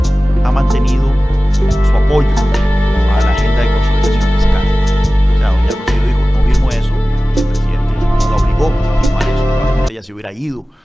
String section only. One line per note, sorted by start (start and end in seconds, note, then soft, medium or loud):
0.00 6.71 D4 medium
0.00 1.31 F4 medium
0.00 1.33 C5 medium
0.04 6.71 G3 medium
0.36 9.40 A4 medium
1.00 6.71 A#4 medium
6.71 9.89 D3 medium
6.81 9.89 D4 medium
7.05 9.89 F4 medium
7.90 9.89 E5 medium
8.30 9.89 C5 medium